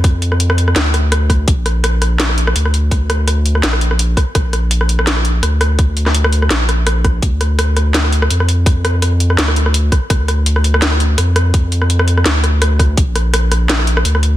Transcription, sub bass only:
X:1
M:4/4
L:1/8
Q:"Swing 16ths" 1/4=167
K:Dm
V:1 name="Sub bass" clef=bass
F,,4 D,,4 | B,,,6 D,,2- | D,,4 B,,,3 z | B,,,6 D,,2- |
D,,4 B,,,4 | D,,6 F,,2- | F,,4 D,,3 z | D,,6 F,,2- |
F,,4 D,,4 | B,,,6 D,,2 |]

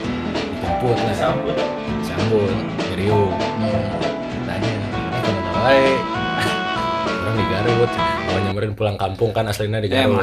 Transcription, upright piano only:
X:1
M:4/4
L:1/8
Q:"Swing" 1/4=197
K:Amix
V:1 name="Upright piano"
z4 [dfg] [dg] [dg] [Be] | [=ce] [ce] [Ad]2 z4 | z4 [e^ga] [ea] [ea] [=ce] | [Be] [Be] [Be]2 z4 |
z8 | z8 | z8 |]
V:2 name="Upright piano" clef=bass
z [F,^G,D]3 z2 [F,G,D] z | [E,F,=C] z6 z | [C,G,B,]3 z [E,F,=C] z3 | z [F,^G,D]3 z4 |
z8 | z8 | z8 |]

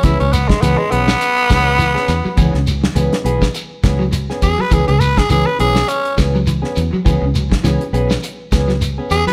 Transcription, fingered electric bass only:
X:1
M:4/4
L:1/16
Q:"Swing 16ths" 1/4=102
K:C#m
V:1 name="Fingered electric bass" clef=bass
C,, C,,3 C,, z B,,,2 z2 C,,4 E,, z | C,, C,,3 C,, z B,,,2 z2 C,,4 E,, z | C,, C,,3 C,, z B,,,2 z2 C,,4 E,, z | C,, C,,3 C,, z B,,,2 z2 C,,4 E,, z |]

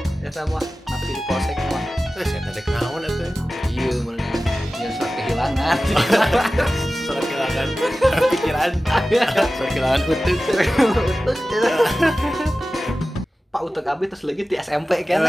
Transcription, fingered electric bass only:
X:1
M:4/4
L:1/16
Q:1/4=109
K:Gb
V:1 name="Fingered electric bass" clef=bass
G,,,2 z A,,, z2 G,,,2 z G,, z G,,, B,,, z _F,,, z | G,,,2 z G,,, z2 _F,,,2 F,,, z G,,, B,,, D,, z G,,, F,,, | G,,,2 z4 A,,,2 z2 G,,, z2 _F,,, z F,,, | G,,,2 z4 A,,,2 z2 G,,, z2 _F,,, z G,,, |
A,,,2 z4 =B,,,2 z2 A,,, z2 G,,, z G,,, | A,,,2 z4 =B,,,2 z2 A,,, z2 G,,, z B,,, |]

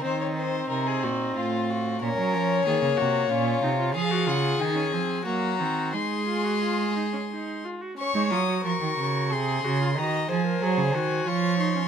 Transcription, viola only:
X:1
M:3/4
L:1/16
Q:1/4=91
K:Bbphr
V:1 name="Viola"
=C12 | D4 B,4 D2 E F | [K:Db] A G F2 E D C2 B,2 C2 | E2 F G F2 E D E2 F G |
D E F G4- G A2 G F | G2 A B A2 G2 F2 E D |]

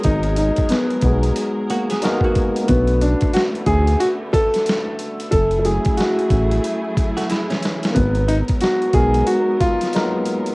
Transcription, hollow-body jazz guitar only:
X:1
M:4/4
L:1/16
Q:"Swing 16ths" 1/4=91
K:F#
V:1 name="Hollow-body jazz guitar"
z8 z2 [A,F] [B,G]2 [A,F]3 | z16 | z8 z3 [=A,F] [G,=E] [=E,C]3 | z16 |]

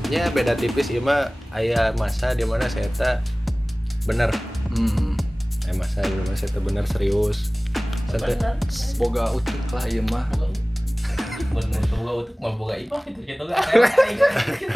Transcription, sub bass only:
X:1
M:4/4
L:1/8
Q:1/4=140
K:Am
V:1 name="Sub bass" clef=bass
z8 | A,,,6 A,,,2- | A,,,4 z C,,3 | A,,,6 A,,,2- |
A,,,4 A,,,2 E,,,2 | A,,,6 A,,,2- | A,,,4 z C,,3 |]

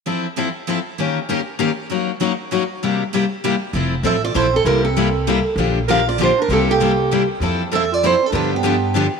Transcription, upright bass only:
X:1
M:3/4
L:1/8
Q:"Swing" 1/4=196
K:F
V:1 name="Upright bass" clef=bass
z6 | z6 | z6 | z6 |
F,,,2 A,,,2 B,,,2 | C,,6 | B,,,6 | C,,6 |
F,,6 | G,,6 |]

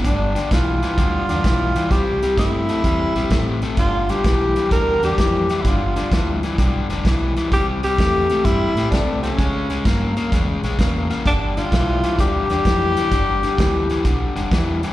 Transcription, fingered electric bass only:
X:1
M:4/4
L:1/8
Q:"Swing" 1/4=128
K:Gmix
V:1 name="Fingered electric bass" clef=bass
G,,,2 B,,,2 D,, E,, B,,,2 | C,,2 G,,2 E,, _B,,, A,,,2 | G,,,2 B,,,2 D,, E,, F,,2 | G,,,2 D,,2 B,,, F,,, B,,,2 |
C,,2 E,,2 G,, A,, C,,2 | ^C,,2 G,,2 E,, ^A,,, E,,2 | G,,,2 B,,,2 D,, E,, F,,2 | G,,,2 D,,2 B,,, F,,, E,,2 |]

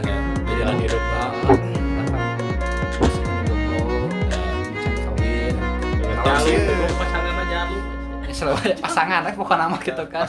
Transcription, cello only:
X:1
M:4/4
L:1/8
Q:1/4=140
K:Bbphr
V:1 name="Cello"
D2 F G F2 G z | D2 F G F2 G F | ^D2 ^F A F2 A z | ^D2 F ^F =F2 ^F =F |
F6 z2 | z8 |]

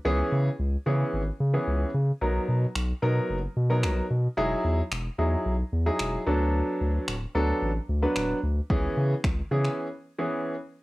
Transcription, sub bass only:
X:1
M:4/4
L:1/8
Q:1/4=111
K:C#dor
V:1 name="Sub bass" clef=bass
C,, C, C,, C, G,,, C, C,, C, | B,,, B,, B,,, B,, F,,, B,, B,,, B,, | E,,, E,, E,,, E,, B,,, E,, E,,, =D,,- | =D,, D,, =D,,, D,, =A,,, D,, D,,, D,, |
C,, C, C,, C, z4 |]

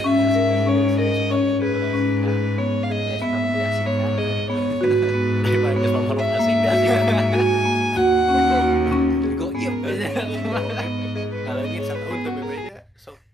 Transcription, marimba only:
X:1
M:5/8
L:1/8
Q:1/4=95
K:G#m
V:1 name="Marimba"
C A C A C | G C G B, G | B, G B, G B, | F B, F B, G |
A, F A, F A, | F C F C G | B, G B, B B, | G B, G B, G |]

